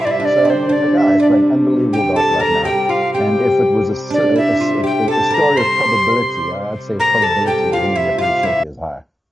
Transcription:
Already playing: hurdy-gurdy C3 G3
0.01 recorder E5
0.05 oud E4, recorder D5
0.11 recorder E5
0.20 oud D4
0.25 recorder D5
0.45 oud C4
0.50 recorder C5
0.69 oud D4, recorder D5
0.97 recorder E5
1.19 hurdy-gurdy C3 G3, oud D4, recorder D5
1.93 oud G4, recorder G5
2.16 oud A4, recorder A5
2.40 oud A#4, recorder A#5
2.65 oud G4, recorder G5
2.89 oud F4, recorder F5
3.14 oud G4, recorder G5
4.10 oud D4, recorder D5
4.36 oud E4, recorder E5
4.61 oud F4
4.84 oud G4, recorder G5
5.08 oud A4, recorder A5
5.31 oud A#4, recorder A#5
5.57 oud C5, recorder C6
7.00 hurdy-gurdy C3 G3, oud A#4, recorder A#5
7.22 oud A4, recorder A5
7.47 oud G4, recorder G5
7.72 oud F4, recorder F5
7.95 oud E4, recorder E5
8.18 oud F4, recorder F5
8.43 oud E4, recorder E5

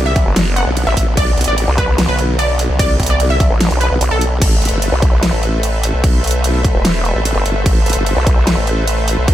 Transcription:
Already playing: wobble bass C2, supersaw synth D3 F#3 B3
0.06 synth pluck E5
0.16 kick, closed hi-hat
0.26 wobble bass F#1
0.36 snare, closed hi-hat, crash
0.56 synth pluck F#5, closed hi-hat
0.67 wobble bass B1
0.77 closed hi-hat, crash
0.87 wobble bass A1, synth pluck E5
0.97 wobble bass A1, kick, open hi-hat
1.17 wobble bass B1, synth pluck D5, kick, closed hi-hat, crash
1.37 wobble bass B1, closed hi-hat
1.41 closed hi-hat
1.44 wobble bass A1, synth pluck D5, closed hi-hat
1.58 closed hi-hat, crash
1.68 wobble bass C2
1.78 synth pluck B4, kick, closed hi-hat
1.98 snare, closed hi-hat, crash
2.08 wobble bass B1, synth pluck B4
2.19 closed hi-hat
2.39 synth pluck D5, closed hi-hat, crash
2.59 open hi-hat
2.69 wobble bass C2
2.79 synth pluck D5, kick, closed hi-hat, crash
3.00 kick, closed hi-hat
3.03 closed hi-hat
3.06 synth pluck D5, closed hi-hat
3.20 closed hi-hat, crash
3.30 synth pluck E5
3.40 kick, open hi-hat
3.50 wobble bass A1
3.61 snare, closed hi-hat, crash
3.71 wobble bass B1, closed hi-hat
3.81 synth pluck B4, closed hi-hat
3.91 wobble bass B1
4.01 wobble bass B1, closed hi-hat, crash
4.11 wobble bass B1, synth pluck A4
4.21 open hi-hat
4.41 wobble bass A1, supersaw synth A3 A4 B4 C5 E5, kick, closed hi-hat, crash
4.62 wobble bass A1, closed hi-hat
4.65 closed hi-hat
4.69 wobble bass G1, closed hi-hat
4.82 closed hi-hat, crash
4.92 wobble bass B1
5.02 kick, closed hi-hat
5.23 snare, closed hi-hat, crash
5.33 wobble bass A1
5.43 closed hi-hat
5.63 closed hi-hat, crash
5.83 open hi-hat
5.94 wobble bass B1
6.04 kick, closed hi-hat, crash
6.24 closed hi-hat
6.27 closed hi-hat
6.31 closed hi-hat
6.44 closed hi-hat, crash
6.65 kick, closed hi-hat
6.75 wobble bass E1
6.85 snare, closed hi-hat, crash
7.05 closed hi-hat
7.15 wobble bass A1
7.25 closed hi-hat, crash
7.36 wobble bass G1
7.46 wobble bass G1, open hi-hat
7.66 wobble bass A1, kick, closed hi-hat, crash
7.86 wobble bass A1, closed hi-hat
7.90 closed hi-hat
7.93 wobble bass G1, closed hi-hat
8.06 closed hi-hat, crash
8.17 wobble bass B1
8.27 kick, closed hi-hat
8.47 snare, closed hi-hat, crash
8.57 wobble bass A1
8.67 closed hi-hat
8.87 closed hi-hat, crash
9.08 open hi-hat
9.18 wobble bass B1
9.28 kick, closed hi-hat, crash

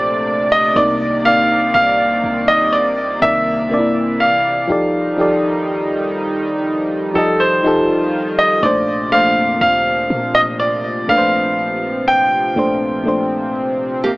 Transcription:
Already playing: 808-style bass A#1, fm electric piano A#2 A3 D4 C5, analog synth pad A#2 C3 A3 D5, grand piano D5
0.52 grand piano D#5
0.74 808-style bass C2, fm electric piano C3 A#3 D#4, analog synth pad D#3 A#3, grand piano D5
0.78 fm electric piano D5
1.23 fm electric piano C3 A#3 D#4, grand piano F5
1.28 fm electric piano D5
1.74 808-style bass C2, grand piano F5
2.24 808-style bass C2
2.48 grand piano D#5
2.73 grand piano D5
3.20 808-style bass C2, fm electric piano C3 D#3 A#3, grand piano E5
3.25 fm electric piano D5
3.69 fm electric piano C3 A#3 D4, analog synth pad E3
3.74 fm electric piano D5
3.79 fm electric piano E4
4.20 grand piano F5
4.68 808-style bass F1, analog synth pad D#3 F3 G3 D#4, fm electric piano F3 D#4 G4 A4
4.72 fm electric piano D5
5.17 fm electric piano F3 D#4 G4 A4
5.21 fm electric piano D5
5.92 808-style bass C2
7.14 808-style bass F1, fm electric piano F3 D#4 G4 A4, grand piano A4
7.18 fm electric piano D#5
7.40 grand piano C5
7.63 analog synth pad D#3 F4, fm electric piano F3 D#4 G4
7.67 fm electric piano A4
8.39 grand piano D#5
8.61 808-style bass A#1, fm electric piano A#2 A3 D4, analog synth pad A#2 C3, grand piano D5
8.66 fm electric piano C5
9.10 fm electric piano A#2 A3 D4, grand piano F5
9.15 fm electric piano C5
9.37 808-style bass F2
9.61 808-style bass D2, grand piano F5
10.10 808-style bass A#2
10.35 grand piano D#5
10.60 grand piano D5
11.07 808-style bass A#1, fm electric piano A#2 A3 D4, grand piano F5
11.11 fm electric piano B4
11.18 fm electric piano C5
12.08 grand piano G5
12.55 808-style bass A#1, fm electric piano A#2 A3 D4, analog synth pad C4
12.59 fm electric piano C5
13.04 fm electric piano A#2 A3 D4
13.08 fm electric piano C5
14.04 nylon-string guitar A#3 G4

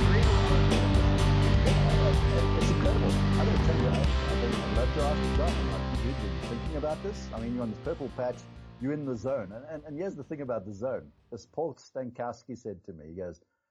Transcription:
0.00 fingered electric bass G1, steel-string acoustic guitar G2 D3 G3 A#3 D4 G4, closed hi-hat
0.23 fingered electric bass G1, overdriven electric guitar G2, kick, crash
0.46 fingered electric bass G1, steel-string acoustic guitar G3 A#3 D4 G4, closed hi-hat
0.70 fingered electric bass G1, steel-string acoustic guitar G2 D3 G3 A#3 D4 G4, snare, closed hi-hat
0.94 fingered electric bass G1, steel-string acoustic guitar G3 A#3 D4 G4, kick, closed hi-hat
1.17 fingered electric bass G1, distorted electric guitar G2 D3, steel-string acoustic guitar G3 A#3 D4 G4, closed hi-hat
1.42 distorted electric guitar G2 D3, overdriven electric guitar D3, steel-string acoustic guitar G3 A#3 D4 G4, closed hi-hat
1.54 kick
1.66 fingered electric bass G1, steel-string acoustic guitar G2 D3 G3 A#3 D4 G4, snare, closed hi-hat
1.88 fingered electric bass G1, distorted electric guitar G2 D3 G3 A#3 D4 G4, overdriven electric guitar A#3, closed hi-hat
2.13 fingered electric bass G1, steel-string acoustic guitar G2 D3 G3 A#3 D4 G4, kick, closed hi-hat
2.27 snare
2.37 overdriven electric guitar G3, steel-string acoustic guitar A#3 D4 G4, closed hi-hat
2.41 steel-string acoustic guitar G3
2.61 fingered electric bass G1, steel-string acoustic guitar G2 D3 G3 A#3 D4 G4, snare, closed hi-hat
2.85 fingered electric bass G1, steel-string acoustic guitar G3 A#3 D4 G4, kick, closed hi-hat
3.07 fingered electric bass G1, distorted electric guitar G2 D3, steel-string acoustic guitar G3 A#3, closed hi-hat
3.12 steel-string acoustic guitar D4 G4
3.32 distorted electric guitar G2 D3, overdriven electric guitar D3, steel-string acoustic guitar G3 A#3 D4 G4, closed hi-hat
3.56 fingered electric bass G1, steel-string acoustic guitar G2 D3 G3 A#3 D4 G4, kick, high tom
3.68 mid tom
3.80 fingered electric bass D2, overdriven electric guitar A#3, mid tom
3.93 snare
4.04 fingered electric bass C2, steel-string acoustic guitar C3 G3 C4 E4 G4, distorted electric guitar E3, kick, crash
4.28 fingered electric bass C2, overdriven electric guitar G3, steel-string acoustic guitar C4 E4 G4, closed hi-hat
4.52 fingered electric bass C2, steel-string acoustic guitar C3 G3 C4 E4 G4, snare, closed hi-hat
4.76 fingered electric bass C2, steel-string acoustic guitar C4 E4 G4, kick, closed hi-hat
4.98 fingered electric bass C2, steel-string acoustic guitar G3 C4 E4 G4, closed hi-hat
5.21 overdriven electric guitar C3, distorted electric guitar C3 E3 G3, steel-string acoustic guitar C4 E4 G4, closed hi-hat
5.35 kick
5.46 fingered electric bass C2, steel-string acoustic guitar C3 G3 C4 E4 G4, distorted electric guitar E3, snare, closed hi-hat
5.70 fingered electric bass C2, overdriven electric guitar C4, closed hi-hat
5.94 fingered electric bass C2, steel-string acoustic guitar C3 G3 C4 E4 G4, distorted electric guitar E3, kick, closed hi-hat
6.08 snare
6.17 overdriven electric guitar G3, steel-string acoustic guitar C4 E4 G4, closed hi-hat
6.41 fingered electric bass C2, steel-string acoustic guitar C3 G3 C4 E4 G4, snare, closed hi-hat
6.65 fingered electric bass C2, steel-string acoustic guitar C4 E4 G4, kick, closed hi-hat
6.88 fingered electric bass C2, steel-string acoustic guitar G3 C4 E4 G4, closed hi-hat
7.13 overdriven electric guitar C3, distorted electric guitar C3 E3 G3, steel-string acoustic guitar C4 E4 G4, closed hi-hat
7.36 fingered electric bass C2, steel-string acoustic guitar C3 G3 C4 E4 G4, distorted electric guitar E3, kick, snare, closed hi-hat
7.61 fingered electric bass A#2, overdriven electric guitar C4, closed hi-hat
7.84 fingered electric bass A#1, steel-string acoustic guitar A#2 D3 F3 C4 D4 A#4, distorted electric guitar A#3 F4, kick, crash
7.98 snare
8.07 fingered electric bass A#1, steel-string acoustic guitar F3 C4 D4 A#4, closed hi-hat
8.32 fingered electric bass A#1, steel-string acoustic guitar A#2 D3 F3 C4 D4 A#4, snare, closed hi-hat
8.55 fingered electric bass A#1, steel-string acoustic guitar F3 C4 D4 A#4, kick, closed hi-hat
8.80 fingered electric bass A#1, steel-string acoustic guitar F3 C4 D4 A#4, closed hi-hat
9.03 distorted electric guitar A#2 A#3 F4, overdriven electric guitar D3, steel-string acoustic guitar F3 C4 D4 A#4, closed hi-hat
9.15 kick
9.27 fingered electric bass A#1, steel-string acoustic guitar A#2 D3 F3 C4 D4 A#4, distorted electric guitar A#3 F4, snare, closed hi-hat
9.51 fingered electric bass A#1, overdriven electric guitar C4, closed hi-hat
9.74 fingered electric bass G1, steel-string acoustic guitar G2 D3 G3 A#3 D4 A#4, distorted electric guitar G4, kick, closed hi-hat
9.87 snare
9.98 steel-string acoustic guitar G3 A#3 D4 A#4, closed hi-hat
10.21 fingered electric bass G1, steel-string acoustic guitar G2 D3 G3 A#3 D4 A#4, snare, closed hi-hat
10.46 fingered electric bass G1, steel-string acoustic guitar G3 A#3 D4 A#4, kick, closed hi-hat
10.70 fingered electric bass G1, steel-string acoustic guitar G3 A#3 D4 A#4, closed hi-hat
10.93 distorted electric guitar G2 D3 G4, overdriven electric guitar D3, steel-string acoustic guitar G3 A#3 D4 A#4, closed hi-hat
11.17 fingered electric bass G1, steel-string acoustic guitar G2 D3 G3 A#3 D4 A#4, distorted electric guitar G4, kick, snare
11.41 fingered electric bass F2, overdriven electric guitar A#3, mid tom
11.53 floor tom

